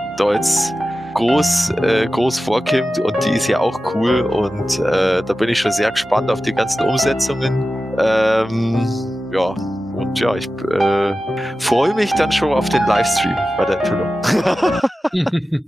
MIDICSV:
0, 0, Header, 1, 2, 480
1, 0, Start_track
1, 0, Key_signature, -4, "minor"
1, 0, Tempo, 936037
1, 667, Time_signature, 12, 3, 24, 8
1, 2102, Tempo, 1027397
1, 3062, Tempo, 862069
1, 4502, Tempo, 827586
1, 5462, Tempo, 858369
1, 7926, End_track
2, 0, Start_track
2, 0, Title_t, "Grand piano"
2, 0, Program_c, 0, 0
2, 0, Control_c, 0, 64, 127
2, 0, Note_on_c, 0, 36, 50
2, 0, Note_on_c, 0, 52, 31
2, 0, Note_on_c, 0, 60, 35
2, 0, Note_on_c, 0, 67, 39
2, 0, Note_on_c, 0, 77, 84
2, 162, Note_off_c, 0, 52, 0
2, 163, Note_off_c, 0, 60, 0
2, 163, Note_off_c, 0, 67, 0
2, 175, Note_off_c, 0, 77, 0
2, 176, Note_on_c, 0, 79, 72
2, 191, Note_on_c, 0, 52, 34
2, 195, Note_on_c, 0, 60, 33
2, 197, Note_on_c, 0, 67, 38
2, 290, Note_on_c, 0, 80, 64
2, 298, Note_off_c, 0, 79, 0
2, 413, Note_on_c, 0, 79, 67
2, 417, Note_off_c, 0, 80, 0
2, 652, Note_off_c, 0, 52, 0
2, 653, Note_off_c, 0, 60, 0
2, 654, Note_off_c, 0, 67, 0
2, 658, Note_on_c, 0, 77, 92
2, 662, Note_off_c, 0, 79, 0
2, 674, Note_on_c, 0, 41, 50
2, 676, Control_c, 0, 64, 0
2, 678, Note_off_c, 0, 36, 0
2, 776, Control_c, 0, 64, 127
2, 903, Note_off_c, 0, 41, 0
2, 914, Note_on_c, 0, 48, 41
2, 916, Note_on_c, 0, 60, 39
2, 917, Note_on_c, 0, 68, 41
2, 1371, Note_on_c, 0, 75, 82
2, 1381, Note_off_c, 0, 77, 0
2, 1608, Note_off_c, 0, 48, 0
2, 1609, Note_off_c, 0, 60, 0
2, 1610, Note_off_c, 0, 68, 0
2, 1612, Note_on_c, 0, 73, 84
2, 1618, Note_off_c, 0, 75, 0
2, 1629, Note_on_c, 0, 48, 38
2, 1629, Note_on_c, 0, 60, 44
2, 1631, Note_on_c, 0, 68, 48
2, 1970, Note_on_c, 0, 70, 66
2, 1977, Note_off_c, 0, 73, 0
2, 2084, Note_off_c, 0, 48, 0
2, 2084, Note_off_c, 0, 60, 0
2, 2085, Note_off_c, 0, 68, 0
2, 2090, Note_on_c, 0, 72, 77
2, 2095, Note_off_c, 0, 70, 0
2, 2105, Note_on_c, 0, 36, 49
2, 2109, Control_c, 0, 64, 0
2, 2185, Control_c, 0, 64, 127
2, 2327, Note_off_c, 0, 36, 0
2, 2330, Note_on_c, 0, 48, 40
2, 2333, Note_on_c, 0, 60, 35
2, 2334, Note_on_c, 0, 68, 42
2, 2825, Note_on_c, 0, 77, 86
2, 2834, Note_off_c, 0, 72, 0
2, 3044, Note_off_c, 0, 48, 0
2, 3045, Note_off_c, 0, 60, 0
2, 3045, Note_off_c, 0, 68, 0
2, 3064, Note_on_c, 0, 48, 42
2, 3067, Note_on_c, 0, 60, 39
2, 3069, Note_on_c, 0, 68, 40
2, 3293, Note_on_c, 0, 79, 74
2, 3301, Note_off_c, 0, 77, 0
2, 3414, Note_on_c, 0, 77, 91
2, 3422, Note_off_c, 0, 79, 0
2, 3527, Note_on_c, 0, 76, 82
2, 3529, Note_off_c, 0, 48, 0
2, 3530, Note_off_c, 0, 60, 0
2, 3531, Note_off_c, 0, 68, 0
2, 3542, Note_off_c, 0, 77, 0
2, 3546, Note_on_c, 0, 36, 52
2, 3561, Control_c, 0, 64, 0
2, 3657, Control_c, 0, 64, 127
2, 3778, Note_off_c, 0, 36, 0
2, 3784, Note_on_c, 0, 48, 44
2, 3786, Note_on_c, 0, 60, 44
2, 3788, Note_on_c, 0, 67, 47
2, 4478, Note_off_c, 0, 48, 0
2, 4480, Note_off_c, 0, 60, 0
2, 4480, Note_off_c, 0, 67, 0
2, 4501, Note_on_c, 0, 48, 43
2, 4503, Note_on_c, 0, 60, 49
2, 4507, Note_on_c, 0, 67, 50
2, 4954, Note_off_c, 0, 48, 0
2, 4955, Note_off_c, 0, 60, 0
2, 4957, Note_off_c, 0, 67, 0
2, 4981, Note_on_c, 0, 43, 51
2, 5211, Note_off_c, 0, 43, 0
2, 5219, Note_on_c, 0, 48, 43
2, 5225, Note_on_c, 0, 60, 39
2, 5226, Note_on_c, 0, 67, 44
2, 5450, Note_off_c, 0, 76, 0
2, 5690, Note_on_c, 0, 79, 101
2, 5929, Note_off_c, 0, 48, 0
2, 5931, Note_off_c, 0, 60, 0
2, 5932, Note_off_c, 0, 67, 0
2, 5953, Note_on_c, 0, 48, 46
2, 5957, Note_on_c, 0, 60, 43
2, 5961, Note_on_c, 0, 67, 44
2, 6180, Note_on_c, 0, 80, 80
2, 6185, Note_off_c, 0, 79, 0
2, 6410, Note_off_c, 0, 48, 0
2, 6413, Note_off_c, 0, 60, 0
2, 6414, Note_off_c, 0, 67, 0
2, 6423, Note_on_c, 0, 79, 89
2, 6425, Note_off_c, 0, 80, 0
2, 6440, Note_on_c, 0, 37, 54
2, 6441, Control_c, 0, 64, 0
2, 6540, Control_c, 0, 64, 127
2, 6662, Note_off_c, 0, 37, 0
2, 6669, Note_on_c, 0, 53, 44
2, 6670, Note_on_c, 0, 56, 47
2, 6671, Note_on_c, 0, 65, 48
2, 6768, Note_on_c, 0, 80, 98
2, 6776, Note_off_c, 0, 79, 0
2, 6892, Note_off_c, 0, 80, 0
2, 6892, Note_on_c, 0, 77, 103
2, 7010, Note_on_c, 0, 79, 84
2, 7014, Note_off_c, 0, 77, 0
2, 7127, Note_on_c, 0, 77, 91
2, 7133, Note_off_c, 0, 79, 0
2, 7247, Note_on_c, 0, 73, 76
2, 7251, Note_off_c, 0, 77, 0
2, 7354, Note_off_c, 0, 53, 0
2, 7355, Note_off_c, 0, 56, 0
2, 7355, Note_off_c, 0, 65, 0
2, 7367, Note_on_c, 0, 75, 86
2, 7369, Note_off_c, 0, 73, 0
2, 7380, Note_on_c, 0, 53, 48
2, 7386, Note_on_c, 0, 56, 46
2, 7386, Note_on_c, 0, 65, 54
2, 7841, Note_off_c, 0, 53, 0
2, 7844, Note_off_c, 0, 56, 0
2, 7844, Note_off_c, 0, 65, 0
2, 7845, Note_on_c, 0, 73, 81
2, 7856, Note_off_c, 0, 75, 0
2, 7859, Note_on_c, 0, 34, 66
2, 7869, Control_c, 0, 64, 0
2, 7926, Note_off_c, 0, 34, 0
2, 7926, Note_off_c, 0, 73, 0
2, 7926, End_track
0, 0, End_of_file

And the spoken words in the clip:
da jetzt groß, äh, groß vorkommt und die ist ja auch cool und äh, da bin ich schon sehr gespannt auf die ganzen Umsetzungen. Ähm, ja, und ja, ich äh, freue mich dann schon auf den Livestream bei der Enthüllung.